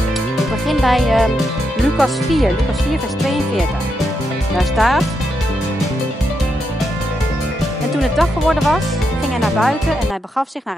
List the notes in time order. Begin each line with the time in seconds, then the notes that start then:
Already playing: A2 E3 A3 E4
0.00 C5
0.08 D4 C5
0.18 E4, closed hi-hat
0.27 C3 E5
0.38 B3 D5, snare, closed hi-hat
0.47 A1 D4 C5
0.58 E3, closed hi-hat
0.68 B4
0.78 C2 C3 B4, kick, closed hi-hat
0.89 C5
0.98 C2 C3 D5, kick, closed hi-hat
1.18 E3 A4, kick, closed hi-hat
1.27 C3 C5
1.37 G3 D5, snare, closed hi-hat
1.48 A3
1.57 C2 E4 B4, closed hi-hat
1.69 C5
1.79 A2 D4 B4, kick, closed hi-hat
1.89 C5
1.99 E4, closed hi-hat
2.08 C3 E5
2.19 D4 D5, snare
2.28 A1 C5
2.39 E3, kick
2.50 B4
2.59 C2 C3 B4, kick
2.68 C5
2.78 C2 C3 A3 C5, kick, closed hi-hat
2.99 B4, closed hi-hat
3.08 G2 C5
3.19 E4 E5, snare, closed hi-hat
3.30 C5
3.39 G2 E3 A3 C5, closed hi-hat
3.49 B4
3.59 C4 A4, kick, closed hi-hat
3.69 C2 C5
3.80 G2 A3, closed hi-hat
3.90 B4
3.99 G2 C4 D5, snare, closed hi-hat
4.19 C3 G3 C5, snare, closed hi-hat
4.31 A3 E5
4.41 C3 G3, kick, snare, closed hi-hat
4.50 G2 A3 D5
4.60 C2 C3 A3 C5, kick, closed hi-hat
4.80 B4, kick, closed hi-hat
4.90 A1 C5
5.00 E4 E5, snare, closed hi-hat
5.10 C5
5.20 C2 E3 G3 C5, snare, closed hi-hat
5.30 A3 B4
5.41 C4 A4, kick, closed hi-hat
5.49 G2 C5
5.61 G2 A3, snare, closed hi-hat
5.72 B4
5.80 A2 D5, snare, closed hi-hat
5.90 C3
6.00 B2 C5, closed hi-hat
6.11 E5
6.21 C2 C3, kick, closed hi-hat
6.30 D5
6.40 D2 D3 C4 C5, kick, closed hi-hat
6.60 B4, closed hi-hat
6.69 A1 C5
6.80 F4 E5, snare, closed hi-hat
6.91 C5
7.00 A1 A3 C4 C5, closed hi-hat
7.11 B4
7.20 F4 A4, kick, snare, closed hi-hat
7.30 D2 C5
7.41 A2 C4, closed hi-hat
7.52 B4
7.59 A1 D3 D5, snare, closed hi-hat
7.80 C3 D3 C5, snare, closed hi-hat
7.92 E5
8.01 B2, kick, closed hi-hat
8.11 B1 D5
8.20 A1 A2 G3 C5, kick, closed hi-hat
8.41 B4, kick, closed hi-hat
8.51 G1 C5
8.61 G4 E5, snare, closed hi-hat
8.72 C5
8.81 A1 E3 G3 C5, closed hi-hat
8.92 B4
9.02 C4 A4, kick, closed hi-hat
9.11 E2 C5
9.22 E2 G3, closed hi-hat
9.32 B4
9.42 C4 D5, snare, closed hi-hat
9.51 A2
9.62 G3 C5, closed hi-hat
9.72 E5
9.82 A1 A2 G3, kick, snare, closed hi-hat
9.92 D5
10.01 C2 C3 A3 C5, kick, closed hi-hat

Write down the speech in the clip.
Ik begin bij um, Lucas 4, Lucas 4, vers 42. Daar staat. En toen het dag geworden was, ging hij naar buiten en hij begaf zich naar